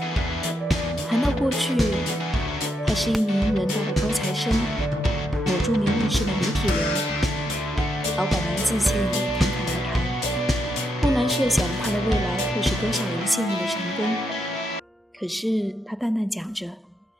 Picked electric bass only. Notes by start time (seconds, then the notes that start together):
Already playing: E3
0.16 E2
0.44 E3
0.70 E2
0.98 E3
1.25 E2
1.53 E3
1.80 E2
2.07 E3
2.34 D2
2.62 D3
2.87 D2
3.15 D3
3.42 D2
3.69 D3
3.97 D2
4.23 D3
4.50 D2
4.78 D3
5.05 D2
5.33 D3
5.59 D2
5.86 D3
6.14 D2
6.40 D3
6.68 D2
6.95 D3
7.09 D2
7.23 D3
7.49 D2
7.77 D3
8.05 D2
8.19 D3
8.31 D2
8.59 C#2
8.87 B1
9.13 B2
9.28 B1
9.41 B2
9.68 B1
9.95 B2
10.23 B1
10.36 B2
10.49 B1
10.77 B2
11.03 B1
11.31 B2
11.44 B1
11.58 B2
11.84 B1
12.12 B2
12.38 B1
12.51 B2
12.66 B1
12.93 B2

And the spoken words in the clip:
谈到过去，他是一名人大的高材生，某著名卫视的媒体人。老板娘自信侃侃而谈，不难设想他的未来会是多少人羡慕的成功。可是他淡淡讲着，